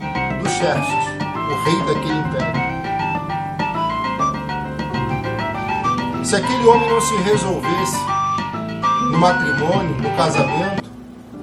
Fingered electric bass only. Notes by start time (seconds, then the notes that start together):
0.15 C2
0.45 A1
0.60 G1
1.35 A1
1.79 D2
2.54 C2
2.84 A1
2.99 G1
3.74 A1
4.18 D2
4.93 C2
5.23 A1
5.38 G1
6.12 A1
6.58 D2
7.33 C2
7.63 A1
7.77 G1
8.53 A1
8.98 D2
9.73 C2
10.03 A1
10.18 G1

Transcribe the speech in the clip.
do Xerxes, o rei daquele império. Se aquele homem não se resolvesse no matrimônio, no casamento,